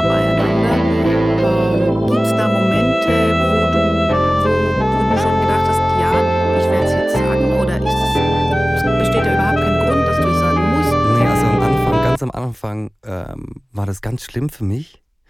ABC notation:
X:1
M:12/8
L:1/16
Q:3/8=59
K:Am
V:1 name="Harmonica"
e4 z8 e12 | d2 c2 A2 A12 z4 a2- | a2 g2 e2 g2 e2 ^d2 =d2 ^G2 d2 G2 =G2 E2 |]
V:2 name="Electric slide guitar"
z2 [EA]2 [EA]2 [EA]2 c3 z12 z | z12 c4 d2 c3 z3 | z24 |]
V:3 name="Upright piano"
[EGBc]2 [EGBd]2 [EGBd]2 [EGBc]2 [EGBc]2 [EGBd]2 [EGBc]2 [EGBc]2 [EGBc]2 [EGBc]2 [EGBcg]2 [EGBce]2 | [_EGAc]2 [EGAc]2 [EGAB]2 [EGAc]2 [EGAc]2 [EGAc]2 [EGAc]2 [EGAc]2 [EGAc]2 [EGAc]2 [EGAc]2 [EGAc]2 | [DG^GB]2 [D=G^Gd]2 [D=G^GB]2 [D=G^GB]2 [D=G^Gd]2 [D=G^GB]2 [D=G^Gd]2 [D=G^Gd]2 [D=G^Gd]2 [D=G^Gd]2 [D=G^GB]2 [D=G^GB]2 |]
V:4 name="Clean electric guitar"
z6 [A,,G,CE]2 z8 z2 [A,,G,CE]2 z4 | [F,C_EA]2 z4 [F,CEA]2 z8 z2 [F,CEA]2 z4 | [E,^G,D=G]2 z4 [E,^G,D=G]2 z8 z2 [E,^G,D=G]2 z4 |]
V:5 name="Tonewheel organ"
[G,A,CE]24 | [A,C_EG]24 | [D,^G,B,=g]24 |]
V:6 name="Fingered electric bass" clef=bass
A,,,4 E,,2 A,,,6 A,,4 A,,, z E,,6 | F,,,4 C,,2 F,,,6 F,,4 F,,, z C,,6 | E,,,4 B,,,2 E,,,6 E,,4 E,,, z B,,,6 |]